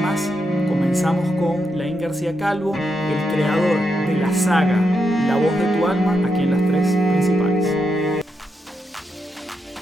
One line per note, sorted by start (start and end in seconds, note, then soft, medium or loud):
0.00 2.27 D#3 medium
0.00 0.48 G#3 medium
0.00 8.21 D#4 medium
0.00 4.16 F#4 medium
0.00 3.50 C#5 medium
0.00 2.26 F5 medium
0.49 1.79 F#3 medium
2.28 8.21 G#3 medium
2.73 4.07 D#3 medium
2.82 8.21 G#4 medium
3.18 8.21 A#4 medium
3.46 8.21 F#5 medium
4.05 4.97 F#3 medium
4.95 5.43 A#3 medium
5.42 5.88 G#3 medium
5.87 6.29 F#3 medium
6.30 7.66 F#3 medium
7.64 8.21 D#3 medium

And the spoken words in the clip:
más, comenzamos con Laín García Calvo, el creador de la saga La voz de tu alma, aquí en las tres principales.